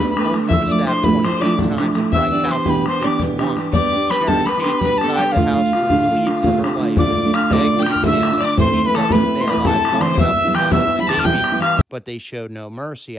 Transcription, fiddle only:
0.19 B4
0.48 E5
0.68 D5
0.86 C5
1.03 B4
1.23 C5
1.41 D5
2.11 E5
2.31 D5
2.44 B4
2.49 C5
2.67 B4
2.87 C5
3.04 D5
3.72 D5
4.12 B4
4.29 A4
4.48 B4
4.83 B4
5.03 A4
5.21 G4
5.38 F4
6.98 D5
7.34 F5
7.52 D5
7.79 G5
8.04 E5
8.39 D5
8.58 C5
8.86 B4
8.95 A4
9.12 B4
9.51 B4
9.65 A4
10.01 C5
10.20 E5
10.55 G5
10.72 E5
11.00 B5
11.07 A5
11.24 G5
11.61 F5
11.78 E5

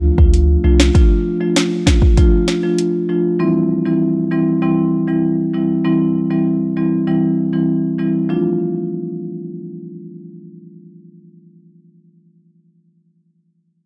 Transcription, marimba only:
0.18 F3 A3 D4 F4
0.64 F3 A3 D4 F4
0.94 F3 A3 D4 F4
1.40 F3 A3 D4 F4
1.86 F3 A3 D4 F4
2.17 F3 A3 D4 F4
2.63 F3 A3 D4 F4
3.09 F3 A3 D4 F4
3.39 E3 G3 C4 E4
3.86 E3 G3 C4 E4
4.31 E3 G3 C4 E4
4.62 E3 G3 C4 E4
5.08 E3 G3 C4 E4
5.54 E3 G3 C4 E4
5.84 E3 G3 C4 E4
6.30 E3 G3 C4 E4
6.77 E3 G3 C4 E4
7.07 E3 G3 C4 E4
7.53 E3 G3 C4 E4
7.99 E3 G3 C4 E4
8.29 F3 A3 D4 F4

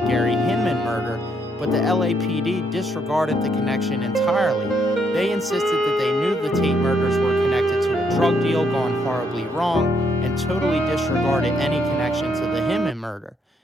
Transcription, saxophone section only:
Already playing: D#3
0.06 A#3 G#4
1.66 A4 G5
3.28 G#3 C4 A#4
6.52 F3 A#3 D#4
8.14 D3 C4 G4
9.74 D#3 G3 F4

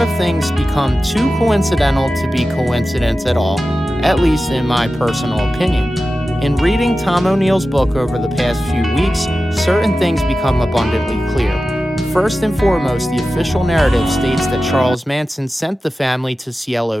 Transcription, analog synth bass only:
Already playing: E2
0.27 E2
0.88 E2
1.17 D#2
1.47 D#2
1.77 E2
2.06 E2
2.37 E2
2.66 E2
3.27 E2
3.57 D#2
3.87 A#1
4.17 B1
4.47 B1
4.78 B1
5.07 B1
5.67 B1
5.98 A#1
6.28 A#1
6.57 B1
6.88 B1
7.17 B1
7.47 B1
8.07 B1
8.37 A#1
8.67 D#2
8.98 E2
9.27 E2
9.57 E2
9.86 E2
10.48 E2
10.77 D#2
11.08 A#1
11.38 B1
11.68 B1
11.97 B1
12.27 B1
12.88 B1
13.19 A#1
13.48 E1
13.78 F#1
14.07 F#1
14.37 F#1
14.67 F#2

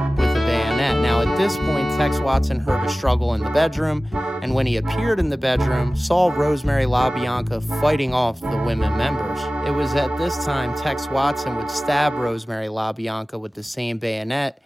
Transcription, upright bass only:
Already playing: C#2
0.16 D2
0.88 D2
1.24 F#2
1.60 D2
2.32 D2
2.68 F#2
3.05 D2
3.75 A1
4.12 F#2
4.48 A1
5.19 E2
5.54 C#2
5.91 D2
6.64 A1
6.99 F#2
7.35 A1
8.08 E2
8.44 C#2
8.79 D2

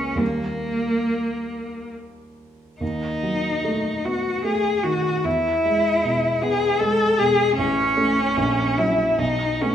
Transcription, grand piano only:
Already playing: C#2 A#3
0.15 D#2 G3 A#3
2.81 D#2
3.23 F#3
3.64 A3
4.05 B3
4.45 A3
4.84 D#3
5.24 E2
5.65 G#3
6.05 B2
6.43 B3
6.81 G#3
7.20 B2
7.58 A1
7.97 A3 C#4
8.37 A#1
8.78 F#3 C#4
9.18 B1
9.61 A3 B3

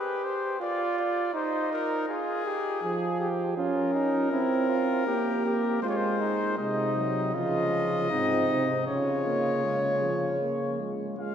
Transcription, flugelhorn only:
Already playing: G4
0.60 F4
1.34 D#4
2.09 F4
2.46 G4
2.83 G#4
3.20 G4
3.57 F4
3.94 D#4
4.31 E4
4.69 F4
5.07 G4
5.45 G4
5.83 F4
6.20 D#4
6.58 D#4
7.34 F4
8.10 D#4
8.87 F4
11.19 F4

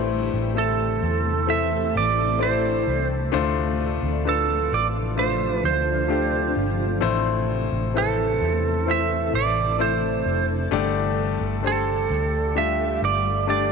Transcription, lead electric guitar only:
0.58 A4
1.50 E5
1.97 D5
2.43 C5
4.29 A4
4.74 D5
5.19 C5
5.65 C5
7.98 A4
8.91 E5
9.35 D5
9.81 C5
11.67 A4
12.58 E5
13.05 D5
13.50 D5

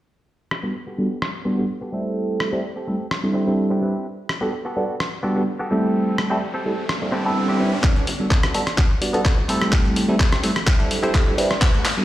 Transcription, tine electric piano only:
0.63 G3 B3 D4 F#4 A4
0.98 G3 B3 D4 F#4 A4
1.45 G3 B3 D4 F#4 D5
1.58 G3 B3 D4 F#4 A4
1.92 G3 A3 C4 E4 A4
2.52 G3 A3 C4 E4 A4
2.87 G3 A3 C4 E4 A4
3.23 G3 C4 D4 E4 A4
3.47 G3 C4 D4 E4 A4
3.81 G3 C4 D4 E4 B4
4.41 G3 B3 D4 F#4 A4
4.76 G3 B3 D4 F#4 A4
5.23 G3 B3 D4 F#4 D5
5.36 G3 B3 D4 F#4 A4
5.71 G3 A3 C4 E4 A4
6.30 G3 A3 C4 E4 A4
6.65 G3 A3 C4 E4 A4
7.02 G3 C4 D4 E4 A4
7.25 G3 C4 D4 E4 A4
7.60 G3 C4 D4 E4 B4
8.19 G3 B3 D4 F#4 A4
8.54 G3 B3 D4 F#4 A4
9.01 G3 B3 D4 F#4 D5
9.13 G3 B3 D4 F#4 A4
9.48 G3 A3 C4 E4 A4
10.08 G3 A3 C4 E4 A4
10.43 G3 A3 C4 E4 A4
10.79 G3 C4 D4 E4 A4
11.03 G3 C4 D4 E4 A4
11.37 G3 C4 D4 E4 B4
11.97 G3 B3 D4 F#4 A4

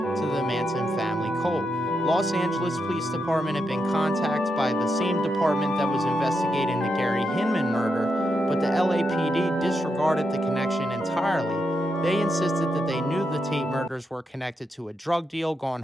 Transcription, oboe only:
0.03 B4
0.74 C#5
0.98 B4
3.71 D5
5.03 B5
5.48 A5
6.81 G5
7.28 F#5
7.73 E5
8.64 F#5
9.11 G5
10.05 E5
11.01 A#4
11.93 D5
12.91 E5

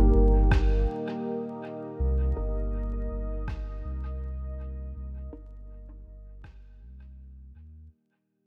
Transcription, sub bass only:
Already playing: G1
0.14 G1
1.99 C2
2.37 G1
3.11 G1
3.85 C2
4.96 C2
5.33 G1
6.07 G1
6.44 G1
6.81 C2
7.55 D#2

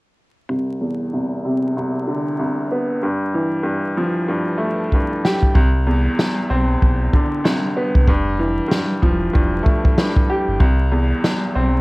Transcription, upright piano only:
0.49 C2
0.81 E2
1.13 C2
1.45 C3
1.77 C2
2.07 D3
2.39 C2
2.72 B3
3.03 G2
3.34 E3
3.63 G2
3.97 F3
4.28 G2
4.58 A3
4.93 G2
5.25 G4
5.55 C2
5.87 E2
6.50 C4
7.13 D3
7.44 C2
7.77 B3
8.08 G2
8.39 E3
8.68 G2
9.02 F3
9.33 G2
9.63 A3
9.98 G2
10.30 G4
10.60 C2
10.92 E2
11.55 C4

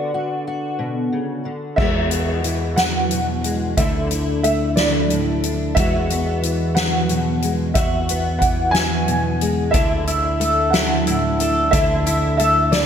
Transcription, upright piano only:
Already playing: D5
1.76 E5
2.76 F#5
3.77 E5
4.43 E5
4.76 D5
5.75 E5
6.75 F#5
7.74 E5
8.39 F#5
8.71 G#5
9.71 E5
10.70 F#5
11.71 E5
12.37 E5
12.71 D5

